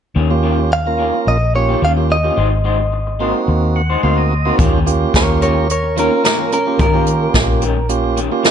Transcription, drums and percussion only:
4.59 kick loud
4.59 closed hi-hat medium
4.87 closed hi-hat medium
5.14 kick medium
5.14 snare loud
5.14 closed hi-hat medium
5.42 closed hi-hat medium
5.70 closed hi-hat medium
5.97 closed hi-hat medium
6.25 snare loud
6.25 closed hi-hat medium
6.52 closed hi-hat medium
6.79 kick loud
6.79 closed hi-hat medium
7.06 closed hi-hat medium
7.34 kick medium
7.34 snare loud
7.34 closed hi-hat medium
7.61 closed hi-hat medium
7.89 closed hi-hat medium
8.17 closed hi-hat medium
8.44 snare loud
8.44 closed hi-hat medium

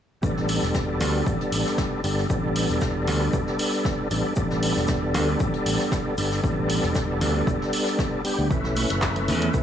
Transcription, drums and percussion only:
0.23 kick loud
0.23 shaker medium
0.37 snare soft
0.49 open hi-hat medium
0.49 shaker medium
0.62 snare soft
0.75 kick loud
0.75 snare loud
0.75 shaker medium
1.01 open hi-hat medium
1.01 shaker medium
1.27 kick loud
1.27 shaker medium
1.40 closed hi-hat soft
1.52 open hi-hat loud
1.52 shaker medium
1.66 snare medium
1.78 kick loud
1.78 snare loud
1.78 shaker medium
2.04 open hi-hat medium
2.04 shaker medium
2.18 snare soft
2.30 kick loud
2.30 shaker medium
2.56 open hi-hat loud
2.56 shaker medium
2.69 closed hi-hat soft
2.81 kick loud
2.81 snare loud
2.81 shaker medium
3.07 open hi-hat medium
3.07 shaker medium
3.33 kick loud
3.33 shaker medium
3.47 snare soft
3.59 open hi-hat loud
3.59 shaker medium
3.73 closed hi-hat soft
3.85 kick loud
3.85 snare loud
3.85 shaker medium
4.11 open hi-hat medium
4.11 shaker medium
4.36 kick loud
4.36 shaker medium
4.50 snare soft
4.63 open hi-hat loud
4.63 shaker medium
4.77 snare soft
4.88 kick loud
4.88 snare loud
4.88 shaker medium
5.14 open hi-hat medium
5.14 shaker medium
5.40 kick loud
5.40 shaker medium
5.54 closed hi-hat soft
5.66 open hi-hat loud
5.66 shaker medium
5.79 snare medium
5.92 kick loud
5.92 snare loud
5.92 shaker medium
6.18 open hi-hat medium
6.18 shaker medium
6.31 snare soft
6.44 kick loud
6.44 shaker medium
6.70 open hi-hat loud
6.70 shaker medium
6.84 closed hi-hat soft
6.95 kick loud
6.95 snare loud
6.95 shaker medium
7.21 open hi-hat medium
7.21 shaker medium
7.47 kick loud
7.47 shaker medium
7.62 snare soft
7.73 open hi-hat loud
7.73 shaker medium
7.86 closed hi-hat soft
7.99 kick loud
7.99 snare loud
7.99 shaker medium
8.25 open hi-hat medium
8.25 shaker medium
8.51 kick loud
8.51 shaker medium
8.64 snare soft
8.64 low conga medium
8.76 open hi-hat loud
8.76 high conga medium
8.76 shaker medium
8.90 snare soft
8.90 closed hi-hat medium
9.02 kick loud
9.02 snare loud
9.02 clap loud
9.02 shaker medium
9.16 closed hi-hat soft
9.16 low conga medium
9.28 open hi-hat medium
9.28 shaker medium
9.42 closed hi-hat medium
9.42 high conga medium
9.54 kick loud
9.54 shaker medium

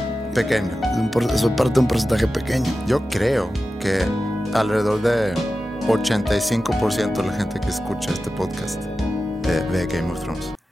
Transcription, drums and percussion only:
0.39 closed hi-hat medium
0.84 kick medium
0.84 closed hi-hat soft
1.29 kick medium
1.29 closed hi-hat medium
1.75 closed hi-hat soft
2.20 kick medium
2.20 closed hi-hat soft
2.65 snare loud
2.65 closed hi-hat medium
3.10 closed hi-hat medium
3.55 kick medium
3.55 closed hi-hat soft
4.00 kick loud
4.00 closed hi-hat medium
4.45 closed hi-hat soft
4.90 closed hi-hat soft
5.36 snare medium
5.36 closed hi-hat medium
5.81 closed hi-hat medium
6.27 kick medium
6.27 closed hi-hat soft
6.72 kick medium
6.72 closed hi-hat medium
7.18 closed hi-hat soft
7.62 kick medium
7.62 closed hi-hat soft
8.08 snare loud
8.08 closed hi-hat medium
8.53 closed hi-hat medium
8.99 kick medium
8.99 closed hi-hat soft
9.44 kick loud
9.44 closed hi-hat medium
9.89 closed hi-hat medium
10.35 closed hi-hat soft

